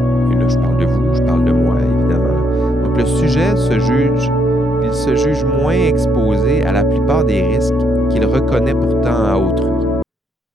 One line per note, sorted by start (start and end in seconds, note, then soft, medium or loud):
0.00 10.03 B1 medium
0.00 6.83 B2 medium
0.00 10.03 B2 medium
0.00 10.03 D4 medium
0.00 2.23 E4 medium
0.00 10.03 C#5 medium
1.15 9.89 A4 medium
7.63 10.03 E4 medium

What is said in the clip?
et là je parle de vous, je parle de moi évidemment, donc le sujet se juge, il se juge moins exposé à la plupart des risques qu'il reconnaît pourtant à autrui.